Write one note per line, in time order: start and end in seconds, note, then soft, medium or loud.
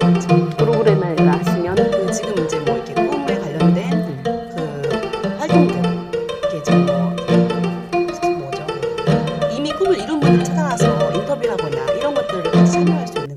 0.01 0.25 F3 medium
0.01 1.73 C4 soft
0.01 0.16 A4 medium
0.15 0.30 G4 medium
0.29 0.54 D#3 medium
0.29 0.55 F4 medium
0.59 0.83 D3 medium
0.59 0.74 D#4 medium
0.73 0.89 D4 medium
0.87 1.12 D#3 soft
0.87 1.18 D#4 medium
1.18 1.42 F3 soft
1.18 1.33 F4 medium
1.33 1.48 G4 medium
1.47 1.71 A3 soft
1.47 1.77 A4 medium
1.77 2.01 G3 soft
1.77 2.66 A#3 soft
1.77 1.92 A#4 medium
1.93 2.18 D5 medium
2.08 2.32 A3 soft
2.23 2.38 C5 medium
2.37 2.61 C4 soft
2.37 2.52 A#4 medium
2.52 2.67 A4 medium
2.67 2.91 A#3 soft
2.67 2.93 G4 medium
2.97 3.22 A3 soft
2.97 3.12 F4 medium
3.12 3.28 G4 medium
3.28 3.54 G3 soft
3.28 3.55 A#4 medium
3.60 3.86 F3 soft
3.60 4.57 C4 soft
3.60 4.65 A4 medium
3.92 4.18 A3 soft
4.25 4.51 A#3 soft
4.58 4.84 C4 soft
4.84 4.93 A#4 medium
4.91 5.16 A3 soft
4.91 5.03 A4 soft
5.03 5.13 G4 soft
5.13 5.23 A4 soft
5.24 5.48 G3 soft
5.49 6.67 A#2 soft
5.49 6.67 F3 soft
5.49 6.69 D4 soft
5.54 5.69 F4 medium
5.69 5.84 G4 medium
5.84 6.14 A4 medium
6.13 6.28 A#4 medium
6.29 6.44 C5 medium
6.43 6.69 D5 medium
6.67 7.28 A2 soft
6.67 7.28 F3 soft
6.67 7.29 C4 soft
6.71 7.30 F4 soft
6.71 6.88 D#5 medium
6.88 7.18 D5 medium
7.18 7.33 C5 medium
7.28 9.05 A#2 soft
7.28 9.06 F3 soft
7.28 9.07 A#3 soft
7.33 9.07 D4 soft
7.33 7.48 A#4 medium
7.50 7.64 A4 medium
7.64 7.88 G4 medium
7.93 8.07 F4 medium
8.09 8.23 D#4 medium
8.23 8.52 F4 medium
8.53 8.67 G4 medium
8.69 8.83 A4 medium
8.83 8.97 A#4 medium
8.98 9.12 A4 medium
9.07 10.21 D#2 soft
9.07 10.21 G3 soft
9.07 10.22 A#3 soft
9.11 10.23 D#4 soft
9.11 9.26 A#4 medium
9.28 9.41 C5 medium
9.42 9.70 D5 medium
9.70 9.84 D#5 medium
9.85 9.99 F5 medium
9.99 10.27 G5 medium
10.22 10.81 D2 soft
10.22 10.81 F3 soft
10.22 10.81 A#3 soft
10.26 10.83 F4 soft
10.26 10.41 G#5 medium
10.41 10.70 G5 medium
10.71 10.85 F5 medium
10.80 12.53 D#2 medium
10.80 12.54 G3 soft
10.80 12.55 A#3 soft
10.80 12.55 D#4 soft
10.85 11.00 D#5 medium
11.00 11.14 D5 medium
11.15 11.44 C5 medium
11.44 11.58 A#4 medium
11.59 11.73 A4 medium
11.72 11.87 A#4 medium
11.88 12.02 D5 medium
12.01 12.16 C5 medium
12.16 12.30 D5 medium
12.29 12.44 D#5 medium
12.45 12.60 A4 medium
12.53 13.26 F2 soft
12.53 13.26 F3 soft
12.53 13.26 A3 soft
12.53 13.26 C4 soft
12.58 12.73 D#4 medium
12.73 12.88 F4 medium
12.87 13.12 G4 medium
13.16 13.26 A4 medium